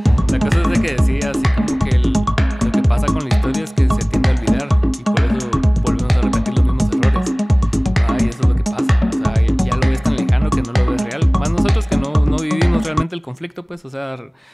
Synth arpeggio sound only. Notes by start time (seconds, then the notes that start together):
0.05 G#3
0.41 G#3
0.65 G#3
0.98 G#3
1.22 G#3
1.58 G#3
1.81 G#3
2.15 G#3
2.38 G#3
2.74 G#3
2.97 G#3
3.31 G#3
3.54 G#3
3.90 G#3
4.14 G#3
4.47 G#3
4.71 G#3
5.06 G#3
5.30 G#3
5.64 G#3
5.87 G#3
6.23 G#3
6.46 G#3
6.80 G#3
7.03 G#3
7.16 F#3
7.39 G#3
7.50 G#3
7.85 F#3
8.09 G#3
8.43 F#3
8.66 G#3
9.02 F#3
9.25 G#3
9.59 F#3
9.82 G#3
10.18 F#3
10.41 G#3
10.75 F#3
10.99 G#3
11.34 F#3
11.58 G#3
11.92 F#3
12.15 G#3
12.51 F#3
12.74 G#3